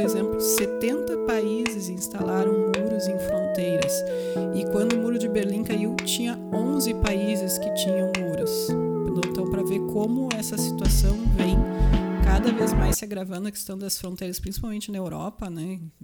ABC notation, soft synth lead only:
X:1
M:4/4
L:1/16
Q:1/4=111
K:F#m
V:1 name="Soft synth lead"
A4 B4 A6 z2 | A4 c4 ^d2 c4 B B- | B12- B2 z2 | A4 c4 ^d2 c2 c2 A2 |
A2 G F8- F3 z2 | z16 |]